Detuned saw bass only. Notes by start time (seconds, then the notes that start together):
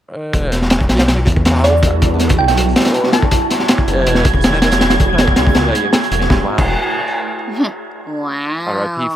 0.33 E1
0.89 B1
1.27 E2
2.38 B1
3.88 F#1
4.06 E1
5.37 C#2
5.55 C#2
6.11 E1
6.30 E1
6.58 E1